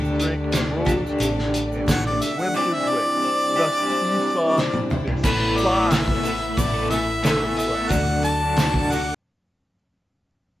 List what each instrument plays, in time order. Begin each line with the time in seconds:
Already playing: fingered electric bass D2, twelve-string acoustic guitar D3 G3 D4 A4, clean electric guitar D3 A3 D4 G4, string section A3 D4 G4 D5
0.04 shaker
0.20 closed hi-hat, shaker
0.52 twelve-string acoustic guitar D3 G3 D4 A4, snare, closed hi-hat, shaker
0.85 twelve-string acoustic guitar G3 D4 A4, clean electric guitar A3 D4 G4, kick, closed hi-hat, shaker
0.90 clean electric guitar D3
1.07 shaker
1.18 fingered electric bass A1, twelve-string acoustic guitar D3 G3 D4 A4, closed hi-hat, shaker
1.39 snare
1.54 closed hi-hat, shaker
1.72 shaker
1.86 fingered electric bass A1, twelve-string acoustic guitar D3 G3 D4 A4, harmonica F#5, kick, snare, closed hi-hat, shaker
2.06 harmonica D5
2.21 twelve-string acoustic guitar G3 D4 A4, harmonica E5, closed hi-hat, shaker
2.38 harmonica F#5, shaker
2.54 twelve-string acoustic guitar C3 G3 C4 D4 E4, clean electric guitar C3 E3 G3 D4, string section C4 E4 D5, harmonica D5
2.58 clean electric guitar G4
2.74 harmonica E5
2.89 harmonica D5
3.22 twelve-string acoustic guitar G3 C4 D4 E4
3.56 clean electric guitar E3 G3 D4 G4, twelve-string acoustic guitar C4 D4 E4
3.60 clean electric guitar C3
3.89 twelve-string acoustic guitar G3 C4 D4 E4
4.57 twelve-string acoustic guitar G3 C4 D4 E4, snare
4.74 high tom
4.90 twelve-string acoustic guitar C4 D4 E4, mid tom
5.08 floor tom
5.23 fingered electric bass A1, clean electric guitar A2 E3 A3 B3 A4, twelve-string acoustic guitar A2 E3 A3 B3 E4, reed electric piano E4 A4 B4, string section A4 B4 E5 B5, harmonica B4, kick, crash, shaker
5.57 harmonica D5, open hi-hat, shaker
5.74 clean electric guitar A3 B3 A4
5.90 clean electric guitar A2 E3 A3 B3 A4, twelve-string acoustic guitar E3 A3 B3 E4, reed electric piano E4 A4 B4, harmonica E5, snare, open hi-hat, shaker
6.08 kick
6.24 clean electric guitar E3 A3 B3, twelve-string acoustic guitar A3 B3 E4, open hi-hat, shaker
6.28 clean electric guitar A4
6.42 muted clean electric guitar stroke
6.57 fingered electric bass A1, twelve-string acoustic guitar A2 E3 A3 B3 E4, harmonica D5, kick, open hi-hat, shaker
6.74 clean electric guitar A3 B3 A4
6.90 clean electric guitar E3 A3 B3 A4, harmonica E5, open hi-hat, shaker
7.08 muted clean electric guitar stroke
7.23 clean electric guitar A2 E3 A3 B3, twelve-string acoustic guitar E3 A3 B3, snare, open hi-hat, shaker
7.27 twelve-string acoustic guitar E4, clean electric guitar A4
7.40 clean electric guitar A3 B3 A4
7.57 harmonica E5, open hi-hat, shaker
7.74 clean electric guitar A3 B3 A4
7.89 fingered electric bass D2, clean electric guitar D3 F#3 A3 D4, twelve-string acoustic guitar D3 A3 D4 F#4, reed electric piano F#4 A4 D5, string section D5 F#5 D6, harmonica F#5, kick, open hi-hat, shaker
7.93 clean electric guitar F#4
8.23 harmonica A5, open hi-hat, shaker
8.40 clean electric guitar A3 D4 F#4
8.57 clean electric guitar D3 F#3 A3 D4 F#4, twelve-string acoustic guitar D3 A3 D4 F#4, reed electric piano F#4 A4 D5, snare, open hi-hat, shaker
8.74 kick
8.90 clean electric guitar F#3 A3 D4 F#4, twelve-string acoustic guitar A3 D4 F#4, harmonica F#5, open hi-hat, shaker
9.07 muted clean electric guitar stroke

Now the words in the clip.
and drank and rose and, and went his way. Thus Esau despised his birthright.